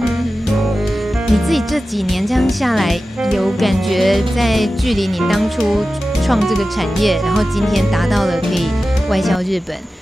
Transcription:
Already playing: A#3
0.06 F1, kick, ride
0.47 G#1 D#3 G#3 C4 C#4, kick, hi-hat pedal, ride
0.74 G#3
0.87 A#1, kick, ride
1.14 A#3, kick
1.28 D2 F3 G#3 A#3 D4, kick, hi-hat pedal, ride
1.68 D#2, kick, ride
2.09 F2, kick, hi-hat pedal, ride
2.35 D#3 G3 D4 F4, kick
2.49 G2, kick, ride
2.76 D#3 G3 D4 F4, snare
2.90 A2, kick, hi-hat pedal, ride
3.17 C4
3.31 G#2 B3, kick, ride
3.57 D#3 F#3 B3 D#4
3.72 F#2 F#3, hi-hat pedal, high tom
3.85 snare
3.98 B3, snare
4.12 C#2, snare
4.25 snare
4.39 snare
4.53 F2 G#3 B3 F4, snare, hi-hat pedal
4.79 kick, crash
4.93 F#2, kick
5.19 F3 A#3 C#4 F4
5.33 D#2 D#4, kick, hi-hat pedal, ride
5.60 D4, ride
5.74 C#2 D#4, kick
6.00 C#4, ride
6.15 C2 F3 A#3 C#4 D#4, kick, hi-hat pedal, ride
6.41 F#4, ride
6.55 B1 F4, kick, ride
6.82 A3 D#4 G#4
6.96 A1 C#4, kick, hi-hat pedal, ride
7.22 F#4
7.36 F#1 F4, kick, ride
7.61 A3 D#4 G#4
7.76 G#1 C#4, kick, hi-hat pedal, ride
8.02 B3
8.16 A#1 C4, kick, ride
8.42 F3 A3 D4, snare
8.56 C2 A3, kick, hi-hat pedal, ride
8.83 C4, kick, ride
8.97 D2 D4, kick, ride
9.23 F3 A3 A#3 D4

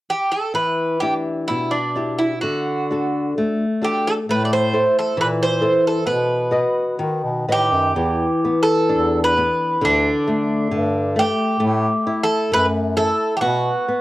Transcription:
0.10 G4
0.32 A4
0.54 E3 B4
1.00 D4 E4 G4
1.48 B2 E4
1.71 D4
1.95 D4 E4 G4
2.18 E4
2.41 D3 F#4
2.90 D4 F#4 A4
3.38 A3
3.82 D4 F#4 G4 A4
4.07 A4
4.28 A2 A3 B4
4.45 D5
4.53 C5
4.73 E4 A4 C5
4.99 A4
5.16 A#2 E3
5.21 B4
5.43 C5
5.61 E4 A4 C5
5.87 A4
6.06 B2 B3 B4
6.51 F#4 B4 D#5
6.99 D#3
7.23 B2
7.48 A2 B4 D#5 F#5
7.52 G4
7.71 F#2
7.95 E2 E3
8.45 B3
8.63 A4
8.89 E2 D4
9.24 B4
9.37 B3
9.81 D2 D3 D4
10.27 A3
10.70 G2 D3
11.16 A3 G4
11.60 A2 A3
12.07 E4
12.23 A4
12.51 F#2 A3 B4
12.97 E4 A4
13.37 G4
13.41 B2 B3 F#4
13.88 B3

